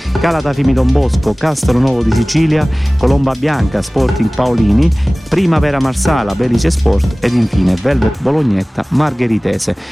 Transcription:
0.04 B1, closed hi-hat
0.15 kick, cross-stick, closed hi-hat
0.29 closed hi-hat
0.40 G#1, closed hi-hat
0.53 closed hi-hat
0.64 C#2, kick, closed hi-hat
0.78 closed hi-hat
0.89 closed hi-hat
1.02 C#2, closed hi-hat
1.14 kick, closed hi-hat
1.27 closed hi-hat
1.38 closed hi-hat
1.52 closed hi-hat
1.63 kick, closed hi-hat
1.76 closed hi-hat
1.87 closed hi-hat
2.01 B1, closed hi-hat
2.12 kick, cross-stick, closed hi-hat
2.25 closed hi-hat
2.36 G#1, closed hi-hat
2.50 closed hi-hat
2.61 C#2, kick, closed hi-hat
2.75 closed hi-hat
2.86 closed hi-hat
2.99 C#2, closed hi-hat
3.10 kick, closed hi-hat
3.24 closed hi-hat
3.35 closed hi-hat
3.48 closed hi-hat
3.59 kick, closed hi-hat
3.73 closed hi-hat
3.84 closed hi-hat
3.98 B1, closed hi-hat
4.09 kick, cross-stick, closed hi-hat
4.22 closed hi-hat
4.33 G#1, closed hi-hat
4.47 closed hi-hat
4.58 C#2, kick, closed hi-hat
4.71 closed hi-hat
4.82 closed hi-hat
4.96 C#2, closed hi-hat
5.07 kick, closed hi-hat
5.20 closed hi-hat
5.32 closed hi-hat
5.45 closed hi-hat
5.56 kick, closed hi-hat
5.70 closed hi-hat
5.81 closed hi-hat
5.94 B1, closed hi-hat
6.05 kick, cross-stick, closed hi-hat
6.19 closed hi-hat
6.30 G#1, closed hi-hat
6.43 closed hi-hat
6.55 C#2, kick, closed hi-hat
6.68 closed hi-hat
6.79 closed hi-hat
6.93 C#2, closed hi-hat
7.04 kick, closed hi-hat
7.17 closed hi-hat
7.28 closed hi-hat
7.42 closed hi-hat
7.53 kick, closed hi-hat
7.66 closed hi-hat
7.77 closed hi-hat
7.91 B1, closed hi-hat
8.02 kick, cross-stick, closed hi-hat

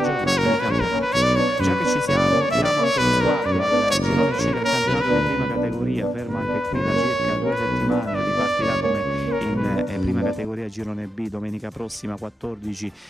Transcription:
0.05 F#4
0.22 F#1 C#5
0.38 A#4
0.44 A#3 C#4
0.60 B4
0.68 A#1 C#5
0.80 A#4
0.92 A#3 C#4
1.02 B4
1.12 B1 C#5
1.23 D5
1.36 B3 D4 C#5
1.60 F#2 B4
1.84 B3 D4
2.07 F#1 C#5
2.17 D5
2.29 A#3 C#4
2.42 C#5
2.51 A#1 E5
2.64 D5
2.78 A#3 C#4
2.84 C#5
2.98 B1 B4
3.21 B3 D4 A#4
3.45 F#2 D5
3.52 C#5
3.60 D5
3.70 B3 D4
3.91 F#1 C#5
4.04 A#4
4.13 A#3 C#4
4.32 B4
4.38 A#1 C#5
4.53 A#4
4.62 A#3 C#4 A#4
4.85 B1 B4
4.94 A#4
5.01 B4
5.09 D2 B3 D4
5.32 C#2
5.53 B1 B3 D4
5.77 B1
6.01 B3 D4
6.24 G1 B4
6.47 B3 D4
6.71 F#1 C#5
6.95 A#3 C#4
7.19 A#1
7.41 A#3 C#4
7.45 B4
7.66 B1
7.89 B3 D4
8.07 E5
8.11 G1 D5
8.36 B3 D4
8.58 F#1 C#5
8.82 A#3 C#4 C#5
9.03 C#2
9.26 A#3 C#4
9.32 A#4
9.49 B1
9.56 B4
9.75 B3 D4
9.96 F#2
10.19 B3 D4

